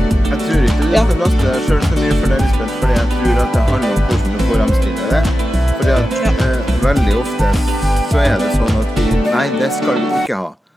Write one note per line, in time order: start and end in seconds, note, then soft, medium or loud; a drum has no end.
0.00 2.35 D3 medium
0.00 2.37 F#3 medium
0.00 0.51 A3 loud
0.00 2.37 A3 medium
0.00 0.51 D4 medium
0.00 0.51 F#4 medium
0.00 2.37 F#4 medium
0.00 0.51 A4 medium
0.00 0.51 D5 loud
0.11 0.29 F#1 loud
0.11 muted clean electric guitar stroke soft
0.11 kick loud
0.11 closed hi-hat medium
0.11 shaker medium
0.25 0.38 A3 medium
0.25 0.38 D4 medium
0.25 0.39 F#4 medium
0.25 0.39 A4 medium
0.25 closed hi-hat medium
0.25 shaker medium
0.39 0.51 A3 medium
0.39 0.52 D4 medium
0.39 0.52 F#4 medium
0.39 0.52 A4 medium
0.39 open hi-hat medium
0.39 shaker medium
0.53 0.72 F#1 loud
0.53 muted clean electric guitar stroke medium
0.53 closed hi-hat medium
0.53 shaker medium
0.68 1.05 A3 medium
0.68 1.05 D4 medium
0.68 1.05 F#4 medium
0.68 1.05 A4 medium
0.68 1.05 D5 loud
0.68 muted clean electric guitar stroke soft
0.68 kick loud
0.68 snare medium
0.68 clap loud
0.68 closed hi-hat medium
0.68 shaker medium
0.82 0.95 A3 medium
0.82 0.95 D4 medium
0.82 0.96 F#4 medium
0.82 0.96 A4 loud
0.82 closed hi-hat medium
0.82 shaker medium
0.96 1.14 A1 loud
0.96 muted clean electric guitar stroke soft
0.96 open hi-hat medium
0.96 shaker medium
1.11 muted clean electric guitar stroke medium
1.11 closed hi-hat medium
1.11 shaker medium
1.25 1.31 F#2 soft
1.25 1.71 A3 medium
1.25 1.71 D4 medium
1.25 1.71 F#4 medium
1.25 1.71 A4 medium
1.25 1.72 D5 loud
1.25 muted clean electric guitar stroke soft
1.25 kick loud
1.25 closed hi-hat medium
1.25 shaker medium
1.39 1.48 F#2 loud
1.39 1.52 A3 soft
1.39 1.52 D4 medium
1.39 1.52 F#4 medium
1.39 1.51 A4 medium
1.39 clap medium
1.39 closed hi-hat medium
1.39 shaker medium
1.53 1.69 A3 medium
1.53 1.67 D4 medium
1.53 1.67 F#4 medium
1.53 1.66 A4 loud
1.53 open hi-hat medium
1.53 shaker medium
1.68 1.77 F#1 loud
1.68 muted clean electric guitar stroke medium
1.68 closed hi-hat medium
1.68 shaker medium
1.82 1.91 F#2 loud
1.82 kick loud
1.82 snare medium
1.82 clap loud
1.82 closed hi-hat medium
1.82 shaker medium
1.96 2.33 A3 loud
1.96 2.34 D4 medium
1.96 2.34 F#4 medium
1.96 2.34 A4 medium
1.96 2.34 D5 loud
1.96 muted clean electric guitar stroke soft
1.96 closed hi-hat medium
1.96 shaker medium
2.10 2.20 F#1 loud
2.10 2.26 A3 medium
2.10 2.24 D4 medium
2.10 2.24 F#4 medium
2.10 2.24 A4 loud
2.10 open hi-hat medium
2.10 shaker medium
2.25 2.34 F#1 medium
2.25 muted clean electric guitar stroke soft
2.25 closed hi-hat medium
2.25 shaker medium
2.39 2.57 G1 loud
2.39 4.37 D3 medium
2.39 4.37 G3 medium
2.39 2.76 B3 medium
2.39 2.76 D4 medium
2.39 4.37 G4 medium
2.39 2.76 G4 medium
2.39 8.92 B4 medium
2.39 2.77 B4 medium
2.39 2.50 G5 loud
2.39 muted clean electric guitar stroke soft
2.39 kick loud
2.39 closed hi-hat medium
2.39 shaker medium
2.53 2.66 B3 medium
2.53 2.67 D4 medium
2.53 2.67 G4 medium
2.53 2.68 B4 medium
2.53 closed hi-hat medium
2.53 shaker medium
2.68 2.80 B3 medium
2.68 2.80 D4 medium
2.68 2.80 G4 medium
2.68 2.80 B4 medium
2.68 open hi-hat medium
2.68 shaker medium
2.82 3.00 G1 medium
2.82 2.93 A5 medium
2.82 muted clean electric guitar stroke soft
2.82 closed hi-hat medium
2.82 shaker medium
2.96 3.52 B3 medium
2.96 3.52 D4 medium
2.96 3.52 G4 medium
2.96 3.52 B4 loud
2.96 muted clean electric guitar stroke soft
2.96 kick loud
2.96 snare medium
2.96 clap loud
2.96 closed hi-hat medium
2.96 shaker medium
3.10 3.24 B3 medium
3.10 3.24 D4 medium
3.10 3.24 G4 medium
3.10 3.25 B4 medium
3.10 closed hi-hat medium
3.10 shaker medium
3.25 3.43 A1 loud
3.25 3.47 G5 medium
3.25 muted clean electric guitar stroke soft
3.25 open hi-hat medium
3.25 shaker soft
3.39 muted clean electric guitar stroke medium
3.39 closed hi-hat medium
3.39 shaker medium
3.53 3.59 G2 soft
3.53 3.76 E5 medium
3.53 muted clean electric guitar stroke soft
3.53 kick loud
3.53 closed hi-hat medium
3.53 shaker medium
3.68 3.77 G2 loud
3.68 3.80 B3 soft
3.68 3.80 D4 medium
3.68 3.80 G4 medium
3.68 3.80 B4 medium
3.68 clap medium
3.68 closed hi-hat medium
3.68 shaker medium
3.82 3.98 B3 medium
3.82 4.38 B3 medium
3.82 4.38 D4 medium
3.82 3.96 D4 medium
3.82 4.38 G4 medium
3.82 3.96 G4 medium
3.82 4.38 B4 medium
3.82 3.95 B4 loud
3.82 3.93 D5 medium
3.82 open hi-hat medium
3.82 shaker medium
3.96 4.05 G1 medium
3.96 muted clean electric guitar stroke soft
3.96 closed hi-hat medium
3.96 shaker medium
4.11 4.20 G2 loud
4.11 kick loud
4.11 snare medium
4.11 clap loud
4.11 closed hi-hat medium
4.11 shaker medium
4.25 muted clean electric guitar stroke medium
4.25 closed hi-hat medium
4.25 shaker medium
4.39 4.48 A1 loud
4.39 6.94 C3 medium
4.39 4.55 A3 medium
4.39 6.94 A3 medium
4.39 5.08 C4 loud
4.39 4.53 C4 medium
4.39 5.08 E4 medium
4.39 6.94 E4 medium
4.39 4.53 E4 medium
4.39 5.08 A4 medium
4.39 5.08 B4 loud
4.39 4.52 B4 loud
4.39 open hi-hat medium
4.39 shaker soft
4.53 4.63 G1 medium
4.53 muted clean electric guitar stroke soft
4.53 closed hi-hat medium
4.53 shaker medium
4.68 4.86 A1 loud
4.68 4.79 C5 loud
4.68 muted clean electric guitar stroke soft
4.68 kick loud
4.68 closed hi-hat medium
4.68 shaker medium
4.82 4.95 A3 medium
4.82 4.96 C4 medium
4.82 4.96 E4 medium
4.82 4.96 B4 medium
4.82 closed hi-hat medium
4.82 shaker medium
4.96 5.09 A3 medium
4.96 5.09 C4 medium
4.96 5.09 E4 medium
4.96 5.09 B4 medium
4.96 open hi-hat medium
4.96 shaker medium
5.10 5.29 A1 medium
5.10 5.22 E5 medium
5.10 closed hi-hat soft
5.10 shaker medium
5.25 5.62 C4 medium
5.25 5.62 E4 medium
5.25 5.62 A4 medium
5.25 5.62 D5 medium
5.25 muted clean electric guitar stroke soft
5.25 kick loud
5.25 snare medium
5.25 clap loud
5.25 closed hi-hat medium
5.25 shaker medium
5.39 5.52 A3 medium
5.39 5.53 C4 medium
5.39 5.53 E4 medium
5.39 5.53 B4 loud
5.39 closed hi-hat medium
5.39 shaker medium
5.53 5.72 B1 loud
5.53 5.76 E5 medium
5.53 muted clean electric guitar stroke soft
5.53 open hi-hat medium
5.53 shaker medium
5.68 muted clean electric guitar stroke soft
5.68 closed hi-hat medium
5.68 shaker medium
5.82 5.88 A2 soft
5.82 6.10 C4 medium
5.82 6.10 E4 medium
5.82 6.10 A4 medium
5.82 6.10 B4 medium
5.82 6.05 D5 medium
5.82 muted clean electric guitar stroke soft
5.82 kick loud
5.82 closed hi-hat medium
5.82 shaker medium
5.96 6.05 A2 loud
5.96 6.09 A3 medium
5.96 6.09 C4 medium
5.96 6.09 E4 medium
5.96 6.08 B4 medium
5.96 clap medium
5.96 closed hi-hat medium
5.96 shaker medium
6.11 6.26 A3 medium
6.11 6.25 C4 loud
6.11 6.24 E4 loud
6.11 6.24 B4 loud
6.11 6.22 C5 medium
6.11 open hi-hat medium
6.11 shaker medium
6.25 6.34 A1 medium
6.25 6.71 C4 medium
6.25 6.71 E4 medium
6.25 6.71 A4 medium
6.25 6.72 B4 medium
6.25 muted clean electric guitar stroke soft
6.25 closed hi-hat medium
6.25 shaker medium
6.39 6.48 A2 loud
6.39 kick loud
6.39 snare medium
6.39 clap loud
6.39 closed hi-hat medium
6.39 shaker medium
6.54 muted clean electric guitar stroke medium
6.54 closed hi-hat medium
6.54 shaker medium
6.68 6.77 B1 medium
6.68 6.83 A3 medium
6.68 6.82 C4 medium
6.68 6.81 E4 medium
6.68 6.81 B4 loud
6.68 open hi-hat medium
6.68 shaker medium
6.82 6.91 F#1 medium
6.82 muted clean electric guitar stroke medium
6.82 closed hi-hat medium
6.82 shaker medium
6.96 7.15 G1 loud
6.96 10.26 D3 medium
6.96 8.95 G3 medium
6.96 7.33 B3 medium
6.96 7.34 D4 medium
6.96 7.34 G4 medium
6.96 8.95 G4 medium
6.96 7.34 B4 medium
6.96 7.08 G5 loud
6.96 muted clean electric guitar stroke soft
6.96 kick loud
6.96 closed hi-hat medium
6.96 shaker medium
7.11 7.24 B3 medium
7.11 7.24 D4 medium
7.11 7.24 G4 medium
7.11 7.25 B4 medium
7.11 closed hi-hat medium
7.11 shaker medium
7.25 7.37 B3 medium
7.25 7.37 D4 medium
7.25 7.37 G4 medium
7.25 7.38 B4 medium
7.25 open hi-hat medium
7.25 shaker medium
7.39 7.57 G1 loud
7.39 7.50 A5 medium
7.39 muted clean electric guitar stroke medium
7.39 closed hi-hat medium
7.39 shaker medium
7.53 8.09 B3 medium
7.53 8.09 D4 medium
7.53 8.09 G4 medium
7.53 8.09 B4 loud
7.53 muted clean electric guitar stroke soft
7.53 kick loud
7.53 snare medium
7.53 clap loud
7.53 closed hi-hat medium
7.53 shaker medium
7.68 7.81 B3 medium
7.68 7.81 D4 medium
7.68 7.81 G4 medium
7.68 7.82 B4 medium
7.68 closed hi-hat medium
7.68 shaker medium
7.82 8.00 G1 medium
7.82 8.04 G5 medium
7.82 open hi-hat medium
7.82 shaker medium
7.96 muted clean electric guitar stroke medium
7.96 closed hi-hat medium
7.96 shaker medium
8.11 8.17 G2 soft
8.11 8.33 E5 medium
8.11 muted clean electric guitar stroke soft
8.11 kick loud
8.11 closed hi-hat medium
8.11 shaker medium
8.25 8.34 G2 loud
8.25 8.38 B3 medium
8.25 8.37 D4 medium
8.25 8.37 G4 medium
8.25 8.37 B4 medium
8.25 clap medium
8.25 closed hi-hat medium
8.25 shaker medium
8.39 8.55 B3 medium
8.39 8.95 B3 medium
8.39 8.95 D4 medium
8.39 8.53 D4 loud
8.39 8.95 G4 medium
8.39 8.53 G4 medium
8.39 8.95 B4 medium
8.39 8.52 B4 medium
8.39 8.50 D5 medium
8.39 open hi-hat medium
8.39 shaker medium
8.53 8.63 G1 medium
8.53 muted clean electric guitar stroke soft
8.53 closed hi-hat medium
8.53 shaker medium
8.68 8.77 G2 loud
8.68 kick loud
8.68 snare medium
8.68 clap loud
8.68 closed hi-hat medium
8.68 shaker medium
8.82 muted clean electric guitar stroke medium
8.82 closed hi-hat medium
8.82 shaker medium
8.96 9.06 F#1 loud
8.96 10.26 F#3 medium
8.96 9.12 A3 medium
8.96 9.65 A3 loud
8.96 10.26 A3 medium
8.96 9.65 D4 medium
8.96 9.10 D4 medium
8.96 10.26 F#4 medium
8.96 9.65 F#4 medium
8.96 9.10 F#4 medium
8.96 9.65 A4 loud
8.96 9.09 A4 loud
8.96 open hi-hat medium
8.96 shaker medium
9.11 9.20 E1 medium
9.11 muted clean electric guitar stroke medium
9.11 closed hi-hat medium
9.11 shaker medium
9.25 9.36 D5 loud
9.25 muted clean electric guitar stroke soft
9.39 9.52 A3 medium
9.39 9.53 D4 medium
9.39 9.53 F#4 medium
9.39 9.53 A4 medium
9.53 9.66 A3 medium
9.53 9.66 D4 medium
9.53 9.66 F#4 medium
9.53 9.66 A4 medium
9.68 9.79 F#5 medium
9.68 muted clean electric guitar stroke soft
9.82 10.19 A3 medium
9.82 10.19 D4 medium
9.82 10.19 F#4 medium
9.82 10.19 A4 medium
9.82 muted clean electric guitar stroke soft
9.96 10.09 A3 medium
9.96 10.10 D4 medium
9.96 10.10 F#4 medium
9.96 10.10 A4 medium
10.10 10.26 F#5 medium
10.10 muted clean electric guitar stroke soft